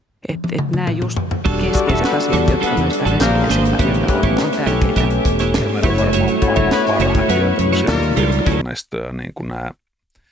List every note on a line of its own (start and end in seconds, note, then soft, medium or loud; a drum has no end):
0.29 high tom soft
0.44 high tom medium
0.58 mid tom medium
0.73 mid tom medium
0.87 mid tom medium
1.02 mid tom medium
1.16 floor tom medium
1.31 floor tom medium
1.45 1.67 E1 medium
1.45 1.72 G3 medium
1.45 1.63 G3 medium
1.45 1.72 D4 medium
1.45 1.63 D4 medium
1.45 1.72 F#4 medium
1.45 1.63 F#4 medium
1.45 1.63 A4 medium
1.45 1.73 A4 medium
1.45 kick loud
1.45 crash medium
1.73 1.83 G3 medium
1.73 1.83 D4 medium
1.73 1.86 D4 medium
1.73 1.83 F#4 medium
1.73 1.83 A4 medium
1.73 1.86 D5 medium
1.73 muted clean electric guitar stroke soft
1.73 kick loud
1.73 closed hi-hat medium
1.87 2.00 E1 medium
1.87 2.59 G3 medium
1.87 2.59 D4 medium
1.87 2.04 D4 medium
1.87 2.02 E4 medium
1.87 2.59 F#4 medium
1.87 2.03 F#4 soft
1.87 2.60 A4 medium
1.87 2.03 A4 medium
1.87 kick medium
1.87 closed hi-hat soft
1.91 2.04 G3 soft
1.91 2.02 E5 medium
2.03 2.15 B3 medium
2.03 2.15 B4 medium
2.03 snare medium
2.03 clap medium
2.18 muted clean electric guitar stroke soft
2.18 snare soft
2.32 2.55 E2 medium
2.32 2.50 G3 medium
2.32 2.46 D4 medium
2.32 2.57 D4 medium
2.32 2.46 F#4 medium
2.32 2.45 A4 medium
2.32 2.57 D5 medium
2.32 closed hi-hat medium
2.46 muted clean electric guitar stroke soft
2.46 kick loud
2.46 closed hi-hat medium
2.60 2.79 G3 medium
2.60 2.87 B3 loud
2.60 2.76 D4 medium
2.60 2.75 F#4 medium
2.60 2.75 A4 loud
2.60 2.87 B4 loud
2.60 muted fretless electric bass stroke soft
2.60 closed hi-hat medium
2.76 2.88 E2 medium
2.76 muted clean electric guitar stroke medium
2.76 closed hi-hat soft
2.91 muted clean electric guitar stroke soft
2.91 closed hi-hat medium
3.05 3.17 A1 loud
3.05 3.20 G3 soft
3.05 3.20 D4 medium
3.05 3.20 F#4 medium
3.05 3.19 A4 medium
3.05 closed hi-hat medium
3.19 3.42 A#1 medium
3.19 3.67 A#3 medium
3.19 3.45 A#3 medium
3.19 3.27 C#4 medium
3.19 3.67 G#4 medium
3.19 3.44 A#4 loud
3.19 3.67 C5 loud
3.19 muted clean electric guitar stroke soft
3.19 snare loud
3.19 clap medium
3.26 3.70 D4 medium
3.35 muted clean electric guitar stroke soft
3.49 3.72 G#1 medium
3.49 3.67 A#3 medium
3.49 3.65 D4 medium
3.49 3.64 G#4 medium
3.49 3.63 C5 medium
3.49 closed hi-hat medium
3.65 muted clean electric guitar stroke soft
3.65 closed hi-hat soft
3.78 4.01 A1 loud
3.78 3.97 A3 medium
3.78 4.06 B3 medium
3.78 3.97 C#4 medium
3.78 4.06 E4 medium
3.78 3.97 G4 medium
3.78 4.07 G4 medium
3.78 3.97 B4 medium
3.78 4.07 C#5 medium
3.78 kick loud
3.78 closed hi-hat loud
3.94 closed hi-hat soft
4.08 4.44 A3 medium
4.08 4.44 C#4 medium
4.08 4.44 G4 medium
4.08 4.44 B4 medium
4.08 muted clean electric guitar stroke soft
4.08 kick medium
4.08 closed hi-hat medium
4.23 4.34 A1 medium
4.23 4.38 B3 soft
4.23 4.38 E4 soft
4.23 4.37 G4 medium
4.23 4.37 C#5 medium
4.23 kick loud
4.23 closed hi-hat soft
4.38 snare medium
4.38 clap medium
4.52 muted clean electric guitar stroke soft
4.52 snare soft
4.52 closed hi-hat soft
4.66 4.88 B1 medium
4.66 5.37 A3 medium
4.66 4.84 B3 medium
4.66 5.38 C#4 medium
4.66 4.81 E4 medium
4.66 5.38 G4 medium
4.66 4.81 G4 medium
4.66 5.38 A4 medium
4.66 4.80 C#5 medium
4.66 closed hi-hat medium
4.81 muted clean electric guitar stroke soft
4.81 kick loud
4.81 closed hi-hat medium
4.96 5.18 B1 medium
4.96 5.14 B3 medium
4.96 5.10 E4 medium
4.96 5.10 G4 medium
4.96 5.10 E5 medium
4.96 kick medium
4.96 closed hi-hat medium
5.10 muted clean electric guitar stroke soft
5.10 closed hi-hat soft
5.25 5.58 E1 medium
5.25 muted clean electric guitar stroke soft
5.25 kick medium
5.25 closed hi-hat medium
5.39 5.53 B3 soft
5.39 5.53 E4 soft
5.39 5.54 G4 soft
5.39 5.54 C#5 medium
5.39 snare soft
5.39 closed hi-hat soft
5.54 muted clean electric guitar stroke soft
5.54 snare loud
5.54 clap medium
5.69 muted clean electric guitar stroke soft
5.82 6.27 F#1 medium
5.82 6.30 A3 medium
5.82 5.98 A3 medium
5.82 6.30 E4 medium
5.82 5.98 E4 medium
5.82 6.30 F#4 medium
5.82 5.97 F#4 medium
5.82 5.90 C5 medium
5.82 5.97 C#5 medium
5.82 kick medium
5.82 closed hi-hat medium
5.90 6.34 C#5 medium
5.98 6.12 A3 soft
5.98 6.12 E4 soft
5.98 6.12 F#4 medium
5.98 6.12 C#5 medium
5.98 closed hi-hat soft
6.13 6.40 A3 medium
6.13 6.40 E4 medium
6.13 6.40 F#4 medium
6.13 6.41 C#5 medium
6.13 closed hi-hat loud
6.28 closed hi-hat soft
6.41 6.51 A3 medium
6.41 6.54 C#4 medium
6.41 6.51 E4 medium
6.41 6.51 F#4 medium
6.41 6.54 C#5 medium
6.41 6.51 C#5 medium
6.41 muted clean electric guitar stroke soft
6.41 kick medium
6.41 closed hi-hat medium
6.56 6.68 F#1 medium
6.56 7.27 A3 medium
6.56 6.71 A3 soft
6.56 7.27 E4 medium
6.56 6.69 E4 medium
6.56 6.71 E4 soft
6.56 7.28 F#4 medium
6.56 6.71 F#4 medium
6.56 6.70 C#5 medium
6.56 7.28 C#5 medium
6.56 6.69 E5 medium
6.56 kick medium
6.56 closed hi-hat soft
6.71 6.83 B3 medium
6.71 6.83 B4 loud
6.71 snare medium
6.71 clap medium
6.85 muted clean electric guitar stroke medium
6.85 snare soft
6.99 7.21 F#1 medium
6.99 7.18 A3 medium
6.99 7.25 C#4 medium
6.99 7.14 E4 medium
6.99 7.14 F#4 medium
6.99 7.13 C#5 medium
6.99 7.25 C#5 medium
6.99 closed hi-hat medium
7.14 muted clean electric guitar stroke soft
7.14 kick medium
7.14 closed hi-hat medium
7.29 7.51 F#2 medium
7.29 7.47 A3 medium
7.29 7.53 B3 medium
7.29 7.44 E4 medium
7.29 7.44 F#4 medium
7.29 7.54 B4 loud
7.29 7.43 C#5 medium
7.29 closed hi-hat medium
7.44 muted clean electric guitar stroke soft
7.58 7.81 F#2 medium
7.58 muted clean electric guitar stroke soft
7.58 closed hi-hat medium
7.73 7.87 A3 medium
7.73 7.88 E4 medium
7.73 7.87 F#4 medium
7.73 7.87 C#5 medium
7.73 snare soft
7.73 closed hi-hat soft
7.87 8.10 D#2 medium
7.87 8.35 G3 medium
7.87 8.12 A#3 medium
7.87 8.35 D#4 medium
7.87 8.35 F4 medium
7.87 8.12 A#4 loud
7.87 8.35 D5 medium
7.87 muted clean electric guitar stroke soft
7.87 snare loud
7.87 clap medium
8.02 muted clean electric guitar stroke soft
8.02 closed hi-hat soft
8.16 8.39 C#2 medium
8.16 8.35 G3 medium
8.16 8.31 D4 medium
8.16 8.31 F4 medium
8.16 8.30 A#4 medium
8.16 closed hi-hat medium
8.31 muted clean electric guitar stroke soft
8.31 closed hi-hat soft
8.45 8.61 D2 medium
8.45 8.61 F#3 medium
8.45 8.61 C#4 medium
8.45 8.61 D4 medium
8.45 8.61 E4 medium
8.45 8.61 A4 medium
8.45 8.61 C#5 medium
8.45 kick medium
8.45 closed hi-hat medium